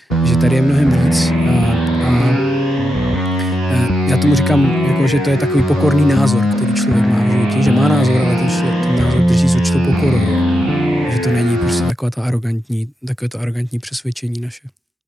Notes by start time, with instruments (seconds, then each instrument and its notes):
0.11 picked electric bass E2, distorted electric guitar E3
0.50 distorted electric guitar B3
0.87 picked electric bass E2, distorted electric guitar F#3
1.24 distorted electric guitar B3
1.62 picked electric bass E2, distorted electric guitar G4
2.00 distorted electric guitar B4
2.20 picked electric bass C#3
2.39 distorted electric guitar G4
2.77 distorted electric guitar B3
2.95 picked electric bass B1
3.13 picked electric bass F#2, distorted electric guitar F#3
3.52 distorted electric guitar C#4
3.89 picked electric bass F#2, distorted electric guitar F#3
4.28 distorted electric guitar C#4
4.64 picked electric bass E3, distorted electric guitar F#4
5.03 distorted electric guitar A#4
5.39 distorted electric guitar F#4
5.59 picked electric bass F#2
5.77 distorted electric guitar C#4
6.16 picked electric bass G#2, distorted electric guitar G#3
6.53 distorted electric guitar B3
6.91 picked electric bass G#2, distorted electric guitar G#3
7.29 distorted electric guitar B3
7.67 picked electric bass G#2, distorted electric guitar D#4
8.05 distorted electric guitar A#4
8.23 picked electric bass F3
8.43 distorted electric guitar D#4
8.80 distorted electric guitar B3
8.99 picked electric bass D#2
9.17 picked electric bass F2, distorted electric guitar F3
9.55 distorted electric guitar C4
9.92 picked electric bass F2, distorted electric guitar G3
10.29 distorted electric guitar C4
10.67 picked electric bass D3, distorted electric guitar F4
11.04 distorted electric guitar A4
11.41 distorted electric guitar F4
11.62 picked electric bass F2
11.80 distorted electric guitar C4